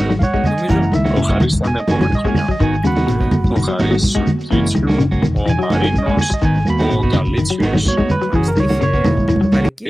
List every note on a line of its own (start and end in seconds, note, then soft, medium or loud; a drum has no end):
0.00 0.18 G#1 medium
0.00 0.12 D#3 medium
0.00 0.12 B3 medium
0.00 0.12 D#4 medium
0.00 0.12 F#4 medium
0.10 0.29 F#3 medium
0.10 snare medium
0.10 claves medium
0.10 shekere soft
0.19 0.44 C#5 medium
0.19 0.22 F5 medium
0.19 kick medium
0.19 snare soft
0.19 closed hi-hat medium
0.19 high conga medium
0.19 shekere medium
0.24 0.46 F#5 medium
0.33 0.53 G#3 medium
0.33 0.48 B3 soft
0.33 0.48 D#4 medium
0.33 0.47 F#4 medium
0.33 kick medium
0.33 shekere soft
0.44 0.68 D#5 medium
0.44 0.69 G#5 loud
0.44 closed hi-hat medium
0.44 high conga medium
0.44 low conga medium
0.44 claves medium
0.44 shekere medium
0.58 closed hi-hat medium
0.58 shekere soft
0.68 0.89 F#1 medium
0.68 0.83 E3 medium
0.68 0.88 E3 medium
0.68 1.37 G#3 medium
0.68 1.37 A#3 medium
0.68 0.84 A#3 medium
0.68 0.84 C#4 medium
0.68 1.37 E4 medium
0.68 0.92 F#5 medium
0.68 0.93 A#5 loud
0.68 muted clean electric guitar stroke medium
0.68 kick medium
0.68 closed hi-hat medium
0.68 shekere medium
0.83 shekere soft
0.92 1.14 C#2 medium
0.92 1.12 D#3 medium
0.92 1.40 E5 medium
0.92 snare soft
0.92 closed hi-hat medium
0.92 high conga medium
0.92 claves medium
0.92 shekere medium
1.04 1.19 A#3 soft
1.04 1.19 C#4 soft
1.04 1.19 F#4 medium
1.04 snare medium
1.04 shekere soft
1.16 1.37 F#1 medium
1.16 1.36 C#3 medium
1.16 closed hi-hat medium
1.16 shekere medium
1.29 1.43 A#3 soft
1.29 1.43 C#4 soft
1.29 1.43 F#4 medium
1.29 kick medium
1.29 high conga medium
1.29 shekere soft
1.40 1.61 E1 medium
1.40 1.60 D#3 medium
1.40 closed hi-hat medium
1.40 high conga medium
1.40 low conga medium
1.40 claves medium
1.40 shekere medium
1.53 kick medium
1.53 high conga medium
1.53 shekere soft
1.64 1.75 E1 medium
1.64 1.78 G#5 loud
1.64 muted clean electric guitar stroke medium
1.64 snare soft
1.64 closed hi-hat medium
1.64 claves medium
1.64 shekere medium
1.78 1.89 D#5 medium
1.78 shekere soft
1.88 2.09 F#1 medium
1.88 2.03 E3 medium
1.88 2.03 A#3 medium
1.88 2.03 C#4 medium
1.88 2.03 F#4 medium
1.88 2.01 G#5 medium
1.88 snare medium
1.88 closed hi-hat medium
1.88 high conga medium
1.88 shekere medium
1.99 2.20 F#3 medium
1.99 2.13 G#5 medium
1.99 snare medium
1.99 closed hi-hat medium
1.99 low conga medium
1.99 claves medium
1.99 shekere soft
2.10 kick medium
2.10 snare soft
2.10 closed hi-hat medium
2.10 high conga medium
2.10 shekere medium
2.15 2.25 D#5 medium
2.24 2.44 G#3 medium
2.24 2.39 A#3 soft
2.24 2.39 C#4 soft
2.24 2.38 F#4 medium
2.24 2.37 G#5 medium
2.24 kick medium
2.24 shekere soft
2.35 open hi-hat medium
2.35 high conga medium
2.35 low conga medium
2.35 claves medium
2.35 shekere medium
2.39 2.49 G#5 medium
2.48 2.58 F#3 medium
2.48 2.61 D#5 medium
2.48 kick medium
2.48 shekere soft
2.60 2.80 G#1 medium
2.60 2.75 D#3 medium
2.60 2.80 D#3 medium
2.60 2.75 B3 medium
2.60 2.75 D#4 medium
2.60 2.75 F#4 medium
2.60 2.85 G#5 medium
2.60 kick medium
2.60 closed hi-hat medium
2.60 shekere medium
2.74 shekere soft
2.83 3.05 D#2 medium
2.83 3.04 C#3 medium
2.83 4.48 A#3 medium
2.83 4.48 B3 soft
2.83 4.48 F#4 medium
2.83 3.77 F#5 medium
2.83 3.78 B5 medium
2.83 snare soft
2.83 closed hi-hat medium
2.83 high conga medium
2.83 claves medium
2.83 shekere medium
2.96 3.11 B3 soft
2.96 3.11 D#4 medium
2.96 3.10 F#4 medium
2.96 snare medium
2.96 closed hi-hat medium
2.96 shekere soft
3.07 3.28 G#1 medium
3.07 3.27 B2 medium
3.07 snare soft
3.07 closed hi-hat medium
3.07 shekere medium
3.21 3.35 B3 soft
3.21 3.35 D#4 soft
3.21 kick medium
3.21 shekere soft
3.31 3.52 F#1 medium
3.31 closed hi-hat medium
3.31 high conga loud
3.31 low conga medium
3.31 claves medium
3.31 shekere medium
3.44 kick medium
3.44 high conga medium
3.44 shekere soft
3.56 3.66 F#1 medium
3.56 3.66 D#3 medium
3.56 closed hi-hat medium
3.56 claves medium
3.56 shekere medium
3.68 3.87 F#3 medium
3.68 shekere soft
3.79 4.00 G#1 medium
3.79 3.94 D#3 medium
3.79 3.94 B3 medium
3.79 3.95 D#4 medium
3.79 3.95 F#4 medium
3.79 snare medium
3.79 closed hi-hat medium
3.79 high conga medium
3.79 shekere medium
3.91 4.11 F#3 medium
3.91 snare medium
3.91 claves medium
3.91 shekere soft
4.03 kick medium
4.03 closed hi-hat medium
4.03 high conga medium
4.03 shekere medium
4.15 4.35 G#3 medium
4.15 4.31 B3 soft
4.15 4.30 D#4 medium
4.15 4.30 F#4 medium
4.15 kick medium
4.15 high conga medium
4.15 shekere soft
4.27 closed hi-hat medium
4.27 low conga medium
4.27 claves medium
4.27 shekere medium
4.39 closed hi-hat medium
4.39 shekere soft
4.51 4.72 F#1 medium
4.51 4.70 E3 medium
4.51 4.66 E3 medium
4.51 4.83 G#3 medium
4.51 4.84 A#3 soft
4.51 4.66 A#3 medium
4.51 4.67 C#4 medium
4.51 4.84 E4 medium
4.51 4.67 F#4 medium
4.51 kick medium
4.51 snare soft
4.51 closed hi-hat medium
4.51 shekere medium
4.64 shekere soft
4.75 4.95 C#2 medium
4.75 4.94 D#3 medium
4.75 closed hi-hat medium
4.75 high conga medium
4.75 claves medium
4.75 shekere medium
4.87 5.02 A#3 medium
4.87 5.02 C#4 medium
4.87 5.02 F#4 medium
4.87 snare medium
4.87 shekere soft
4.98 5.19 F#1 loud
4.98 5.18 C#3 medium
4.98 closed hi-hat medium
4.98 shekere medium
5.11 5.26 A#3 medium
5.11 5.26 C#4 medium
5.11 5.25 F#4 medium
5.11 kick medium
5.11 high conga medium
5.11 shekere soft
5.22 5.43 E1 medium
5.22 5.42 D#3 medium
5.22 closed hi-hat medium
5.22 high conga medium
5.22 low conga medium
5.22 claves medium
5.22 shekere medium
5.36 kick medium
5.36 shekere soft
5.46 5.57 E1 medium
5.46 5.56 E3 medium
5.46 5.60 G#5 loud
5.46 closed hi-hat medium
5.46 claves medium
5.46 shekere loud
5.59 5.78 F#3 medium
5.59 shekere soft
5.63 5.72 D#5 medium
5.70 5.91 F#1 medium
5.70 5.86 E3 medium
5.70 5.86 A#3 medium
5.70 5.86 C#4 medium
5.70 5.86 F#4 medium
5.70 snare medium
5.70 closed hi-hat medium
5.70 high conga medium
5.70 shekere medium
5.75 5.85 G#5 medium
5.81 6.01 F#3 medium
5.81 snare medium
5.81 closed hi-hat medium
5.81 claves medium
5.81 shekere soft
5.87 5.96 G#5 medium
5.94 kick medium
5.94 closed hi-hat medium
5.94 high conga medium
5.94 shekere medium
5.98 6.08 D#5 loud
6.06 6.26 G#3 medium
6.06 6.22 A#3 soft
6.06 6.21 C#4 soft
6.06 6.21 F#4 medium
6.06 kick medium
6.06 shekere soft
6.10 6.20 G#5 medium
6.17 snare soft
6.17 open hi-hat medium
6.17 high conga medium
6.17 low conga medium
6.17 claves medium
6.17 shekere medium
6.21 6.32 G#5 loud
6.30 6.43 D#5 medium
6.30 muted clean electric guitar stroke medium
6.30 kick medium
6.30 shekere soft
6.42 6.63 G#1 loud
6.42 6.61 D#3 medium
6.42 6.57 D#3 medium
6.42 6.57 B3 medium
6.42 6.58 D#4 medium
6.42 6.67 G#5 loud
6.42 muted clean electric guitar stroke medium
6.42 kick loud
6.42 closed hi-hat medium
6.42 shekere medium
6.54 snare soft
6.54 shekere soft
6.65 6.87 D#2 medium
6.65 7.35 A#3 medium
6.65 7.35 B3 medium
6.65 7.36 F#4 medium
6.65 closed hi-hat medium
6.65 high conga medium
6.65 claves medium
6.65 shekere medium
6.70 7.61 B5 loud
6.78 6.94 B3 soft
6.78 6.93 D#4 medium
6.78 6.93 F#4 medium
6.78 snare medium
6.78 closed hi-hat medium
6.78 shekere soft
6.90 7.10 G#1 loud
6.90 7.09 B2 medium
6.90 closed hi-hat medium
6.90 shekere medium
7.01 7.17 B3 soft
7.01 7.17 D#4 medium
7.01 7.17 F#4 medium
7.01 kick medium
7.01 shekere soft
7.13 7.34 F#1 medium
7.13 7.33 C#3 medium
7.13 closed hi-hat medium
7.13 high conga loud
7.13 low conga medium
7.13 claves medium
7.13 shekere medium
7.25 kick medium
7.25 shekere soft
7.37 7.49 F#1 loud
7.37 7.48 D#3 medium
7.37 closed hi-hat medium
7.37 claves medium
7.37 shekere loud
7.50 7.69 F#3 medium
7.50 shekere soft
7.60 7.82 G#1 medium
7.60 7.77 D#3 medium
7.60 7.77 B3 medium
7.60 7.77 D#4 medium
7.60 7.77 F#4 medium
7.60 snare medium
7.60 closed hi-hat medium
7.60 high conga medium
7.60 shekere medium
7.73 7.93 F#3 medium
7.73 snare medium
7.73 low conga medium
7.73 claves medium
7.73 shekere soft
7.85 8.07 A#3 soft
7.85 8.08 B3 soft
7.85 8.08 F#4 medium
7.85 8.10 C#5 loud
7.85 kick medium
7.85 closed hi-hat medium
7.85 high conga medium
7.85 shekere medium
7.97 8.17 G#3 medium
7.97 8.13 B3 soft
7.97 8.13 D#4 medium
7.97 8.12 F#4 medium
7.97 kick medium
7.97 high conga medium
7.97 shekere soft
8.09 8.34 B4 loud
8.09 closed hi-hat medium
8.09 high conga medium
8.09 low conga medium
8.09 claves medium
8.09 shekere medium
8.21 8.31 F#3 medium
8.21 closed hi-hat soft
8.21 shekere soft
8.33 8.54 F#1 loud
8.33 8.52 E3 medium
8.33 8.49 E3 medium
8.33 8.49 C#4 medium
8.33 8.49 F#4 medium
8.33 8.46 G#4 loud
8.33 muted clean electric guitar stroke medium
8.33 kick medium
8.33 closed hi-hat medium
8.33 shekere medium
8.45 8.58 A#4 medium
8.45 shekere soft
8.56 8.78 C#2 medium
8.56 8.76 D#3 medium
8.56 snare soft
8.56 closed hi-hat medium
8.56 high conga medium
8.56 claves medium
8.56 shekere medium
8.60 8.82 C#5 medium
8.69 8.84 A#3 medium
8.69 8.84 C#4 soft
8.69 8.84 F#4 medium
8.69 snare medium
8.69 shekere soft
8.81 9.01 F#1 loud
8.81 9.00 C#3 medium
8.81 9.69 C#5 loud
8.81 snare soft
8.81 closed hi-hat medium
8.81 shekere medium
8.93 9.08 A#3 soft
8.93 9.08 C#4 medium
8.93 9.08 F#4 medium
8.93 kick medium
8.93 shekere soft
9.05 9.25 E1 medium
9.05 9.24 D#3 medium
9.05 9.37 G#3 medium
9.05 9.37 A#3 medium
9.05 9.38 E4 medium
9.05 snare soft
9.05 closed hi-hat medium
9.05 high conga medium
9.05 low conga medium
9.05 claves medium
9.05 shekere medium
9.17 kick medium
9.17 high conga medium
9.17 shekere soft
9.28 9.40 E1 medium
9.28 9.39 E3 medium
9.28 closed hi-hat medium
9.28 high conga medium
9.28 claves medium
9.28 shekere medium
9.36 high conga loud
9.41 9.60 F#3 medium
9.41 high conga loud
9.41 shekere soft
9.52 9.69 C#2 medium
9.52 9.67 E3 medium
9.52 9.67 A#3 medium
9.52 9.68 C#4 medium
9.52 9.68 F#4 medium
9.52 snare medium
9.52 closed hi-hat medium
9.52 high conga medium
9.52 shekere medium
9.65 9.69 F#3 medium
9.65 snare medium
9.65 closed hi-hat medium
9.65 claves medium
9.65 shekere soft